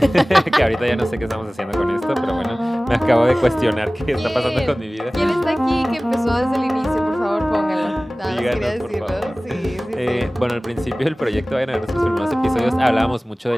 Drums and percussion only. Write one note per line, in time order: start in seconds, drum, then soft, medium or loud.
0.02 bombo low loud
0.02 cowbell medium
0.02 djembe slap soft
0.02 high conga medium
0.02 djembe tone loud
0.02 low conga medium
0.02 djembe bass medium
0.17 djembe slap medium
0.17 high conga soft
0.17 djembe tone medium
0.31 bombo rim soft
0.31 cowbell soft
0.31 djembe tone loud
0.45 bombo rim soft
0.45 high conga medium
0.59 bombo low medium
0.59 cowbell soft
0.59 djembe slap soft
0.59 djembe tone medium
0.59 djembe bass medium
0.59 low conga medium
0.74 bombo rim medium
0.74 cowbell medium
0.88 djembe tone loud
0.88 high conga medium
1.02 bombo rim soft
1.02 cowbell medium
1.02 djembe slap medium
1.02 djembe tone loud
1.17 bombo rim soft
1.17 bombo low loud
1.17 high conga soft
1.17 low conga medium
1.17 djembe bass soft
1.30 cowbell soft
1.30 djembe slap loud
1.30 high conga medium
1.30 djembe bass soft
1.45 bombo rim soft
1.45 djembe slap medium
1.59 bombo rim medium
1.59 cowbell soft
1.59 djembe slap medium
1.73 bombo low loud
1.73 cowbell medium
1.73 djembe slap medium
1.73 low conga medium
1.73 djembe bass medium
1.88 djembe slap medium
1.88 high conga soft
2.02 cowbell soft
2.02 djembe slap medium
2.02 djembe tone medium
2.16 djembe slap medium
2.29 bombo rim soft
2.29 bombo low medium
2.29 cowbell soft
2.29 low conga medium
2.29 djembe bass medium
2.44 bombo rim medium
2.44 cowbell soft
2.44 djembe slap medium
2.44 high conga medium
2.73 cowbell soft
2.73 djembe slap medium
2.73 high conga soft
2.87 bombo low loud
2.87 djembe tone medium
2.87 djembe bass medium
2.87 low conga medium
3.01 cowbell medium
3.01 high conga medium
3.01 djembe tone loud
3.16 djembe tone medium
3.29 bombo rim medium
3.29 cowbell soft
3.29 djembe bass medium
3.43 bombo low medium
3.43 cowbell medium
3.43 djembe tone medium
3.43 low conga medium
3.43 djembe bass medium
3.57 djembe slap medium
3.57 djembe tone medium
3.57 high conga medium
3.72 cowbell soft
3.72 djembe slap medium
3.72 djembe tone medium
3.86 djembe tone medium
4.00 bombo rim soft
4.00 bombo low medium
4.00 cowbell soft
4.00 djembe tone medium
4.00 djembe bass medium
4.00 low conga medium
4.14 bombo rim medium
4.14 cowbell medium
4.14 high conga medium
4.14 djembe bass medium
4.30 djembe tone medium
4.43 cowbell soft
4.43 djembe slap medium
4.43 high conga soft
4.43 djembe tone medium
4.57 bombo low medium
4.57 djembe slap medium
4.57 djembe tone medium
4.57 low conga medium
4.57 djembe bass medium
4.71 cowbell soft
4.71 high conga medium
4.85 djembe slap soft
5.00 bombo rim medium
5.00 cowbell soft
5.13 bombo low medium
5.13 cowbell medium
5.13 djembe slap medium
5.13 djembe bass medium
5.13 low conga medium
5.28 djembe slap medium
5.28 high conga medium
5.42 cowbell soft
5.42 djembe slap medium
5.42 djembe tone medium
5.56 djembe tone medium
5.70 bombo rim soft
5.70 bombo low medium
5.70 cowbell soft
5.70 djembe bass medium
5.70 low conga medium
5.84 bombo rim medium
5.84 cowbell medium
5.84 djembe slap medium
5.84 high conga soft
5.99 djembe slap medium
6.13 cowbell medium
6.13 djembe slap medium
6.13 high conga soft
6.26 bombo low medium
6.26 djembe tone medium
6.26 low conga medium
6.26 djembe bass medium
6.41 cowbell medium
6.41 high conga medium
6.55 djembe slap medium
6.55 djembe slap soft
6.70 bombo rim medium
6.70 cowbell soft
6.70 djembe slap medium
6.83 bombo low medium
6.83 cowbell medium
6.83 djembe slap soft
6.83 djembe slap medium
6.83 low conga medium
6.83 djembe bass medium
6.98 djembe slap medium
6.98 djembe tone medium
6.98 high conga medium
7.12 cowbell soft
7.12 djembe slap soft
7.12 djembe tone medium
7.26 djembe slap soft
7.40 bombo low medium
7.40 cowbell soft
7.40 djembe slap soft
7.40 djembe bass medium
7.40 low conga medium
7.54 bombo rim medium
7.54 cowbell medium
7.54 djembe slap soft
7.82 cowbell medium
7.82 djembe slap medium
7.96 bombo rim soft
7.96 bombo low medium
7.96 djembe tone medium
7.96 low conga soft
8.10 bombo rim soft
8.10 cowbell medium
8.10 low conga soft
8.24 high conga medium
8.24 djembe tone medium
8.38 bombo rim medium
8.38 cowbell soft
8.38 djembe slap medium
8.38 high conga medium
8.52 bombo low medium
8.52 cowbell medium
8.52 djembe slap medium
8.52 djembe bass medium
8.52 low conga medium
8.65 djembe slap medium
8.65 high conga medium
8.65 djembe tone medium
8.80 cowbell soft
8.80 djembe tone medium
8.94 djembe tone loud
9.08 bombo rim soft
9.08 bombo low medium
9.08 cowbell soft
9.08 djembe slap medium
9.08 low conga medium
9.08 djembe bass medium
9.22 bombo rim medium
9.22 cowbell soft
9.22 djembe slap medium
9.22 high conga medium
9.37 djembe tone medium
9.50 cowbell medium
9.50 djembe slap medium
9.50 djembe tone medium
9.50 high conga soft
9.64 bombo low medium
9.64 djembe tone medium
9.64 djembe bass medium
9.64 low conga medium
9.78 cowbell medium
9.78 djembe slap medium
9.78 high conga medium
9.93 djembe slap medium
9.93 djembe slap soft
10.07 bombo rim medium
10.07 cowbell soft
10.07 djembe tone medium
10.21 bombo low medium
10.21 cowbell medium
10.21 djembe tone medium
10.21 low conga medium
10.21 djembe bass medium
10.35 djembe slap medium
10.35 high conga medium
10.35 djembe tone loud
10.49 cowbell soft
10.49 djembe slap medium
10.49 djembe tone medium
10.64 djembe slap medium
10.77 bombo rim soft
10.77 bombo low medium
10.77 cowbell soft
10.77 djembe tone medium
10.77 low conga medium
10.77 djembe bass medium
10.91 bombo rim medium
10.91 cowbell medium
10.91 djembe tone medium
10.91 high conga medium
11.19 cowbell medium
11.19 djembe slap medium
11.19 high conga soft
11.33 bombo low medium
11.33 djembe tone medium
11.33 low conga medium
11.33 djembe bass medium
11.47 cowbell soft
11.47 high conga medium
11.61 djembe slap soft
11.74 bombo rim medium
11.74 cowbell soft
11.74 djembe tone medium
11.88 bombo low medium
11.88 cowbell medium
11.88 djembe slap medium
11.88 djembe bass medium
11.88 low conga medium
12.03 djembe slap medium
12.03 high conga soft
12.03 djembe bass medium
12.17 cowbell medium
12.17 djembe slap medium
12.31 djembe slap medium
12.43 bombo rim soft
12.43 bombo low medium
12.43 cowbell soft
12.43 djembe tone medium
12.43 low conga medium
12.43 djembe bass medium
12.58 bombo rim medium
12.58 cowbell soft
12.58 djembe slap medium
12.58 high conga medium
12.72 djembe bass medium
12.86 cowbell soft
12.86 djembe slap medium
12.86 high conga soft
13.00 bombo low medium
13.00 djembe slap medium
13.00 djembe tone medium
13.00 djembe bass medium
13.00 low conga medium